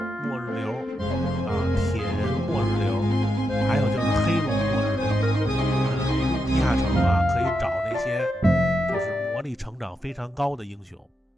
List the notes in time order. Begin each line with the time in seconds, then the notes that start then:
Already playing: A3 C4 F4 F5
0.23 A#3
0.48 A3 C4 A4 F5
0.87 C4
0.98 F1 F2 G#3 C5 F5 C6
1.11 C4 C5 G#5
1.23 G#3 F5 C6
1.36 C4 C5 G#5
1.48 F1 F2 G#3 A#4 F5 C6
1.61 C4 C5 G#5
1.74 G#3 F5 C6
1.86 C4 C5 G#5
1.98 F1 F2 G#3 G#4 F5 C6
2.10 C4 C5 G#5
2.23 G#3 G4 F5 C6
2.35 C4 C5 G#5
2.48 G#1 G#2 G#3 F4 F5 G#5
2.60 C4 G#5 C6
2.73 G#3 F5 G#5
2.86 C4 G#5 C6
2.98 G#1 G#2 G#3 F5 G#5
3.10 C4 G#5 C6
3.23 G#3 F5 G#5
3.36 C4 G#5 C6
3.48 G#1 G#2 G#3 C5 F5 G#5
3.61 C4 G#5 C6
3.73 G#3 F5 G#5
3.86 C4 G#5 C6
3.98 G#1 G#2 C4 D#5 G#5 D#6
4.10 D#4 D#5 C6
4.24 C4 G#5 D#6
4.35 D#4 D#5 C6
4.48 G#1 G#2 C4 C#5 G#5 D#6
4.60 D#4 D#5 C6
4.72 C4 G#5 D#6
4.85 D#4 D#5 C6
4.97 G#1 G#2 C4 C5 G#5 D#6
5.10 D#4 D#5 C6
5.22 C4 A#4 G#5 D#6
5.34 D#4 D#5 C6
5.40 A#4
5.47 C2 C3 C4 G#4 G#5 D#6
5.59 D#4 D#5 C6
5.71 C4 G#5 D#6
5.84 D#4 D#5 C6
5.96 C2 C3 C4 G#5 D#6
6.09 D#4 D#5 C6
6.21 C4 G#5 D#6
6.33 D#4 D#5 C6
6.46 C2 C3 C4 G#5 D#6
6.58 D#4 D#5 C6
6.70 C4 G#5 D#6
6.83 D#4 D#5 C6
6.96 F1 F2 F5
7.45 F4 E5 A5 C6
7.94 F4 D5 A5 C6
8.19 C5
8.44 F1 F2 E5
8.94 G4 D5 G5 A#5